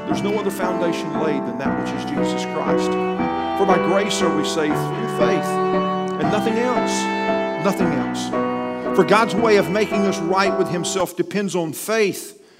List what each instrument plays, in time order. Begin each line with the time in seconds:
Already playing: felt piano D2 A3 D4 F#4, cello D4, ambient pad A4
0.10 felt piano C2, ambient pad G3 E4, marimba C4, cello E4
0.24 marimba E4
0.38 cello D4, marimba A4
0.51 marimba G4
0.62 felt piano A3 E4 G4, marimba C4, cello C4
0.76 marimba G4
0.89 marimba E4
1.14 felt piano A3 E4 G4, marimba C4
1.27 marimba E4
1.39 marimba A4
1.64 felt piano B1, ambient pad F#3 D#4 B4, cello B3, marimba B4
1.78 marimba D#5
1.90 marimba B5
2.03 marimba F#5
2.15 felt piano F#3 D#4 B4, cello D#4, marimba B4
2.28 marimba F#5
2.41 marimba D#5
2.54 marimba B5
2.66 felt piano F#3 D#4 B4, cello F#4, marimba B4
2.79 marimba D#5
2.92 marimba B5
3.18 felt piano E2, ambient pad G3 F#5, marimba E4, cello G4
3.31 marimba G4
3.43 marimba E5
3.57 marimba B4
3.69 felt piano G3 F#4 B4, cello E4, marimba E4
3.83 marimba B4
3.95 marimba G4
4.08 marimba E5
4.20 felt piano G3 F#4 B4, marimba E4
4.32 marimba G4
4.44 marimba E5
4.69 felt piano D2, ambient pad F#3 A4, marimba D4, cello F#4
4.82 marimba F#4
4.95 marimba D5
5.08 marimba A4
5.20 felt piano F#3 F#4 D5, marimba D4
5.59 marimba D5
5.72 felt piano F#3 F#4 D5, marimba D4
6.22 felt piano C2, ambient pad G3 E4 C5, marimba C4, cello G4
6.35 marimba E4
6.47 marimba A4, cello A4
6.60 marimba G4
6.74 felt piano G3 E4 E5, marimba C4
6.87 marimba G4
7.01 marimba E4
7.14 marimba A4
7.27 felt piano G3 E4 E5, marimba C4
7.40 marimba E4
7.53 marimba A4
7.78 felt piano B1, ambient pad F#3 D#4 B4, cello B3, marimba B4
7.91 marimba D#5
8.05 marimba B5
8.18 marimba F#5
8.32 felt piano B3 F#4 D#5, cello D#4, marimba B4
8.44 marimba F#5
8.58 marimba D#5
8.72 marimba B5
8.85 felt piano B3 F#4 D#5, cello D#4, marimba B4
8.98 marimba D#5
9.11 marimba B5
9.37 felt piano E2, ambient pad G3 F#4, cello E4, marimba E4
9.51 marimba G4
9.64 marimba E5
9.78 marimba B4
9.91 felt piano G3 F#4 E5, marimba E4
10.05 marimba B4
10.19 marimba G4
10.33 marimba E5
10.45 felt piano G3 F#4 E5, marimba E4
10.60 marimba G4
10.74 marimba E5